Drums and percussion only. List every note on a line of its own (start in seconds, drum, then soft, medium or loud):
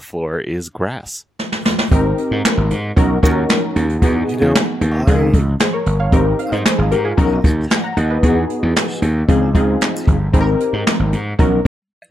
1.39 snare medium
1.52 snare medium
1.65 snare medium
1.79 snare medium
1.91 kick medium
1.91 closed hi-hat medium
2.18 closed hi-hat medium
2.45 snare loud
2.45 clap medium
2.45 closed hi-hat medium
2.70 closed hi-hat medium
2.97 kick loud
2.97 closed hi-hat medium
3.23 kick medium
3.23 closed hi-hat medium
3.49 snare medium
3.49 clap medium
3.49 closed hi-hat medium
3.76 closed hi-hat medium
3.89 closed hi-hat medium
4.02 kick loud
4.02 closed hi-hat medium
4.29 closed hi-hat medium
4.55 snare loud
4.55 clap medium
4.55 closed hi-hat medium
4.81 closed hi-hat medium
5.07 kick loud
5.07 closed hi-hat medium
5.34 kick loud
5.34 closed hi-hat medium
5.59 snare loud
5.59 clap medium
5.59 closed hi-hat medium
5.86 closed hi-hat medium
6.12 kick loud
6.12 closed hi-hat medium
6.39 closed hi-hat medium
6.52 closed hi-hat medium
6.65 snare loud
6.65 clap medium
6.65 closed hi-hat medium
6.91 closed hi-hat medium
7.18 kick loud
7.18 closed hi-hat medium
7.44 kick medium
7.44 closed hi-hat medium
7.70 snare medium
7.70 clap medium
7.70 closed hi-hat medium
7.97 closed hi-hat medium
8.23 kick medium
8.23 closed hi-hat medium
8.50 closed hi-hat medium
8.76 snare loud
8.76 clap medium
8.76 closed hi-hat medium
9.02 closed hi-hat medium
9.29 kick loud
9.29 closed hi-hat medium
9.55 kick medium
9.55 closed hi-hat medium
9.81 snare loud
9.81 clap medium
9.81 closed hi-hat medium
10.07 kick medium
10.07 closed hi-hat medium
10.34 kick medium
10.34 closed hi-hat medium
10.60 closed hi-hat medium
10.87 snare loud
10.87 clap medium
10.87 closed hi-hat medium
11.13 closed hi-hat medium
11.39 kick loud
11.39 closed hi-hat medium